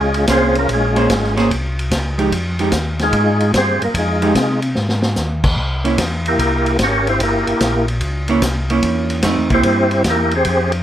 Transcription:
Already playing: tonewheel organ C#2 G#3 C#4 F4 G#4
0.14 ride
0.27 tonewheel organ C2, hollow-body jazz guitar A#3 C#4 G#4 C5, kick, snare, hi-hat pedal, ride
0.31 tonewheel organ C4 F4 G#4 C5
0.55 tonewheel organ A#3 C#4 F4 A#4, ride
0.68 tonewheel organ A#1, kick, ride
0.73 tonewheel organ G#3 C#4 F4 G#4
0.96 hollow-body jazz guitar A#3 C#4 G#4 C5, ride
1.10 tonewheel organ G#1, kick, snare, hi-hat pedal, ride
1.24 snare
1.36 hollow-body jazz guitar A#3 C#4 G#4 C5, snare, ride
1.51 tonewheel organ C2, kick, ride
1.79 ride
1.91 tonewheel organ C#2, kick, snare, hi-hat pedal, ride
2.18 hollow-body jazz guitar F3 G#3 D#4 G4, ride
2.32 tonewheel organ F2, kick, ride
2.59 hollow-body jazz guitar F3 G#3 D#4 G4, ride
2.72 tonewheel organ D#2, kick, snare, hi-hat pedal, ride
2.99 tonewheel organ G#3 D#4 G#4, snare, ride
3.03 tonewheel organ F4
3.13 tonewheel organ G#2, kick, ride
3.40 ride
3.54 tonewheel organ G2 C4 G#4 C5, kick, snare, hi-hat pedal, ride
3.58 tonewheel organ G4
3.82 tonewheel organ G2 A#3 A#4, ride
3.94 tonewheel organ F2 D#4 F4 G#4, kick, ride
3.98 tonewheel organ G#3
4.22 hollow-body jazz guitar F3 G#3 D#4 G4, ride
4.35 tonewheel organ C3, kick, snare, hi-hat pedal, ride
4.62 ride
4.75 tonewheel organ G#2, snare
4.89 snare
5.02 snare
5.16 tonewheel organ D#2, snare, hi-hat pedal
5.44 kick, crash
5.57 tonewheel organ C2, kick
5.84 hollow-body jazz guitar A#3 C#4 E4, ride
5.98 tonewheel organ E2, kick, snare, hi-hat pedal, ride
6.26 tonewheel organ A#3 E4 G4 A#4, ride
6.39 tonewheel organ C2, kick, ride
6.66 ride
6.79 tonewheel organ G#1, kick, snare, hi-hat pedal, ride
6.83 tonewheel organ C#4 G4 A#4 C#5
7.07 tonewheel organ C4 E4 G4 C5, ride
7.20 tonewheel organ G1 A#3 E4 G4 A#4, kick, ride
7.47 tonewheel organ G1, ride
7.60 tonewheel organ A#1, kick, snare, hi-hat pedal, ride
7.88 ride
8.01 tonewheel organ C#2, kick, ride
8.28 hollow-body jazz guitar A#3 C#4 E4, ride
8.42 tonewheel organ C2, kick, snare, hi-hat pedal, ride
8.70 hollow-body jazz guitar A#3 C#4 E4, ride
8.83 tonewheel organ E2, kick, ride
9.10 ride
9.22 tonewheel organ F2, hollow-body jazz guitar A3 C4 D#4, kick, snare, hi-hat pedal, ride
9.38 tonewheel organ E2
9.50 tonewheel organ C2 C5, hollow-body jazz guitar A#3 E4, kick, ride
9.54 tonewheel organ C4 E4 G4
9.63 tonewheel organ G2, kick, ride
9.91 ride
10.04 tonewheel organ E2, kick, snare, hi-hat pedal, ride
10.10 tonewheel organ A#3 E4 G4 A#4
10.31 tonewheel organ C5, ride
10.36 tonewheel organ C4 G4 G#4
10.45 tonewheel organ F2, kick, ride
10.72 ride

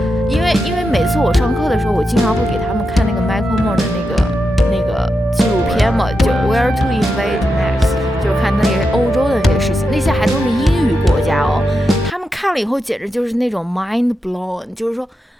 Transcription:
Already playing: fingered electric bass A1, upright piano A3, soft synth lead C5
0.34 floor tom
0.54 soft synth lead F5, snare
0.93 fingered electric bass A1, soft synth lead F5, floor tom
1.34 upright piano F4 G4 A4, soft synth lead G5, kick, floor tom
1.74 fingered electric bass A1
2.15 upright piano F4 G4 A4, soft synth lead F5, snare
2.37 floor tom
2.96 fingered electric bass A#1, upright piano A#3, soft synth lead E5, kick, floor tom
3.38 soft synth lead E5
3.58 floor tom
3.78 soft synth lead D5, snare
4.18 fingered electric bass A#1, kick, floor tom
4.58 upright piano A#4 C5 D5, kick, floor tom
4.98 fingered electric bass A#1
5.39 upright piano A#4 C5 D5, soft synth lead F5, snare
5.59 floor tom
5.79 fingered electric bass A#1, soft synth lead G5, kick
6.19 fingered electric bass C2, string section C3 E3 G3 A3, upright piano C4, soft synth lead G5, kick, floor tom
6.81 floor tom
7.02 soft synth lead F5, snare
7.41 fingered electric bass C2, soft synth lead E5, floor tom
7.82 upright piano A4 C5 E5, kick, floor tom
8.23 fingered electric bass C2, soft synth lead D5
8.63 upright piano A4 C5 E5, soft synth lead E5, snare
8.83 floor tom
9.06 soft synth lead D5
9.44 fingered electric bass G1, upright piano G3, string section A#3 D4 A5, kick, floor tom
9.88 soft synth lead C5
10.06 floor tom
10.26 snare
10.67 fingered electric bass G1, soft synth lead A#4, kick, floor tom
11.07 upright piano G4 A4 A#4, soft synth lead D5, kick, floor tom
11.47 fingered electric bass G1
11.88 upright piano G4 A#4, soft synth lead A#4, snare

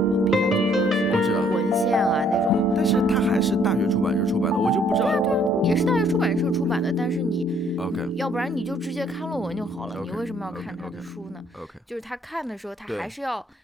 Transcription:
Already playing: tine electric piano G3 A#3 D4 F4 A4 A#4
0.33 nylon-string guitar C5
0.51 nylon-string guitar D5
0.73 nylon-string guitar C5
0.91 nylon-string guitar D5
1.13 nylon-string guitar A#4
1.72 tine electric piano D5 F5
1.93 tine electric piano E5 G5
2.33 tine electric piano D5 F5
2.50 tine electric piano G3 A3 C4 E4
2.54 tine electric piano A4
2.90 tine electric piano G3 A3 B3 E4
2.94 tine electric piano A4
2.98 tine electric piano C4
4.51 tine electric piano A5
4.65 tine electric piano G5
4.92 tine electric piano D5 E5
5.13 tine electric piano A4 C5
5.31 tine electric piano A4 D5
5.53 tine electric piano E4 G4
5.63 tine electric piano F3
5.67 tine electric piano C4
5.71 tine electric piano D4
5.76 tine electric piano E4
5.80 tine electric piano A4

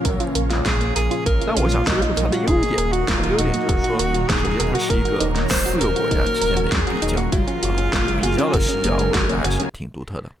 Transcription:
Already playing: analog synth pad A#2 C#3 F3 C#4 F4
0.05 detuned saw bass A#1, synth arpeggio sound A#4, kick, closed hi-hat
0.20 synth arpeggio sound F4, closed hi-hat
0.35 detuned saw bass A#1, synth arpeggio sound A#4, closed hi-hat
0.50 synth arpeggio sound F4, snare, closed hi-hat
0.66 detuned saw bass A#1, synth arpeggio sound C#4, tenor saxophone G#4, kick, snare, closed hi-hat
0.81 synth arpeggio sound A#3, closed hi-hat
0.96 detuned saw bass A#1, tenor saxophone G#4, synth arpeggio sound A#4, closed hi-hat
1.11 synth arpeggio sound F4, closed hi-hat
1.26 detuned saw bass A#1, synth arpeggio sound A#4, tenor saxophone A#4, kick, closed hi-hat
1.41 synth arpeggio sound F4, closed hi-hat
1.56 detuned saw bass A#1, synth arpeggio sound C#4, tenor saxophone F4, closed hi-hat
1.72 synth arpeggio sound A#3, closed hi-hat
1.87 detuned saw bass A#1, tenor saxophone D#4, synth arpeggio sound A#4, kick, snare, closed hi-hat
2.02 synth arpeggio sound F4, closed hi-hat
2.17 detuned saw bass A#1, synth arpeggio sound A#4, closed hi-hat
2.32 synth arpeggio sound F4, tenor saxophone F#4, closed hi-hat
2.47 detuned saw bass D#1, analog synth pad D#3 F#3 D#4 A#4, synth arpeggio sound D#4, tenor saxophone G#4, kick, closed hi-hat
2.62 synth arpeggio sound A#3, closed hi-hat
2.78 detuned saw bass D#1, synth arpeggio sound A#4, closed hi-hat
2.93 synth arpeggio sound F#4, tenor saxophone F#4, closed hi-hat
3.08 detuned saw bass D#1, tenor saxophone F4, synth arpeggio sound A#4, kick, snare, closed hi-hat
3.23 synth arpeggio sound F#4, closed hi-hat
3.38 detuned saw bass D#1, synth arpeggio sound D#4, tenor saxophone F#4, closed hi-hat
3.54 synth arpeggio sound A#3, closed hi-hat
3.69 detuned saw bass D#1, synth arpeggio sound A#4, kick, closed hi-hat
3.84 synth arpeggio sound F#4, closed hi-hat
3.99 detuned saw bass D#1, synth arpeggio sound A#4, closed hi-hat
4.14 synth arpeggio sound F#4, closed hi-hat
4.29 detuned saw bass D#1, synth arpeggio sound D#4, tenor saxophone G#4, kick, snare, closed hi-hat
4.45 synth arpeggio sound A#3, closed hi-hat
4.60 detuned saw bass D#1, synth arpeggio sound A#4, closed hi-hat
4.75 synth arpeggio sound F#4, tenor saxophone F#4, closed hi-hat
4.90 detuned saw bass D#1, analog synth pad C#4, synth arpeggio sound A#4, tenor saxophone A#4, kick, closed hi-hat
5.05 synth arpeggio sound F#4, closed hi-hat
5.20 detuned saw bass D#1, synth arpeggio sound D#4, closed hi-hat
5.35 synth arpeggio sound A#3, snare, closed hi-hat
5.50 detuned saw bass D#1, synth arpeggio sound A#4, tenor saxophone C5, kick, snare, closed hi-hat
5.66 synth arpeggio sound F#4, closed hi-hat
5.81 detuned saw bass D#1, synth arpeggio sound A#4, tenor saxophone A#4, closed hi-hat
5.96 synth arpeggio sound F#4, closed hi-hat
6.11 detuned saw bass D#1, synth arpeggio sound D#4, kick, closed hi-hat
6.26 synth arpeggio sound A#3, closed hi-hat
6.41 detuned saw bass D#1, synth arpeggio sound A#4, closed hi-hat
6.57 synth arpeggio sound F#4, closed hi-hat
6.72 detuned saw bass D#2, tenor saxophone G#4, synth arpeggio sound A#4, kick, snare, closed hi-hat
6.87 synth arpeggio sound F#4, closed hi-hat
7.02 detuned saw bass D#1, synth arpeggio sound D#4, closed hi-hat
7.17 synth arpeggio sound A#3, tenor saxophone F#4, closed hi-hat
7.32 detuned saw bass F#1, analog synth pad C#3 G#3 A#3 G#4, tenor saxophone F4, synth arpeggio sound F#4, kick, closed hi-hat
7.47 synth arpeggio sound C#4, closed hi-hat
7.63 detuned saw bass F#1, synth arpeggio sound F#4, closed hi-hat
7.78 synth arpeggio sound C#4, closed hi-hat
7.93 detuned saw bass F#1, synth arpeggio sound A#3, kick, snare, closed hi-hat
8.08 synth arpeggio sound G#3, closed hi-hat
8.23 detuned saw bass F#1, synth arpeggio sound F#4, closed hi-hat
8.38 synth arpeggio sound C#4, closed hi-hat
8.53 detuned saw bass F#1, synth arpeggio sound F#4, tenor saxophone A#4, kick, closed hi-hat
8.69 synth arpeggio sound C#4, closed hi-hat
8.84 detuned saw bass F#1, synth arpeggio sound A#3, closed hi-hat
8.99 synth arpeggio sound G#3, closed hi-hat
9.14 detuned saw bass F#1, synth arpeggio sound F#4, kick, snare, closed hi-hat
9.29 synth arpeggio sound C#4, closed hi-hat
9.44 detuned saw bass F#1, synth arpeggio sound F#4, closed hi-hat
9.60 synth arpeggio sound C#4, closed hi-hat

